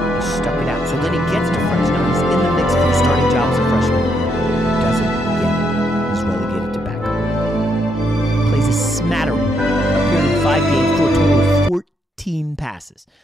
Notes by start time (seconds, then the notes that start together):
Already playing: E1 E2 G#3 B3 D4 E4 F4 B4 G#5 D6
0.05 D4 E4
0.22 E1 F3 E4 F4 G#4 F5
0.41 D3 D4 E4 D5
0.60 E3 E4 F4 E5
0.80 D4 E4
0.95 E1 D3 B3 E4 F4 B4 D5 D6
1.14 E3 D4 E4 E5
1.33 F3 E4 F4 F5
1.52 F2 G#3 D4 E4 G#5
1.60 D4 F4
1.69 F1 F3 A4 F5 D6
1.73 F1 C4 F4 A4
1.94 D4 C5
2.16 C4 A4 C5
2.39 D4 C5
2.57 F1 B3 C4 A4 D5 B5
2.80 D4 C5
3.00 C4 A4 B4
3.20 D4 C5
3.40 F1 A3 C4 F4 A4 C5 A5 D6
3.61 D4 C5
3.82 C4 A4 C6
4.03 B3 D4 C5 B5
4.11 E2
4.16 B3
4.20 E4
4.25 E1 G#3 A3 B3 E4 B4 E5 E6
4.29 B4 A5
4.52 B3 G#4
4.75 G#3 B4
4.99 B3 G#4
5.22 E1 G#3 E4 B4 G#5 E6
5.47 B3 G#4
5.70 G#3 B3 B4
5.92 B3 G#4
6.13 E1 G#3 C4 B4
6.36 B3 G#4
6.58 G#3 B3 B4
6.81 A2 B3 G#4
6.89 C4
6.93 E4
6.98 A1 A3 C4 A4 D5 A5 E6
7.02 A3 E4
7.25 C4 C5
7.48 A3 A4
7.73 C4 C5
7.94 A1 A3 D4 A4 C5 D6
8.18 C4 C5
8.39 A3 A4 B4
8.59 C4 C5
8.78 A1 A3 C4 A4 C5 C6
9.00 C4 C5
9.16 A3 A4 D5
9.38 G2 C4 C5
9.44 D4
9.48 G4
9.53 B4 E5
9.57 G1 G3 B3 D4 B4 B5 G6
9.77 C4 D4 D5 C6
9.96 B3 D4 B4 D6
10.16 D4 F4 D5 F6
10.35 G1 B3 E4 B4 D5 E6
10.56 D4 D5
10.74 B3 B4 C5
10.93 D4 D5
11.09 G1 B3 D4 B4 D6
11.29 D4 D5
11.47 B3 B4 D5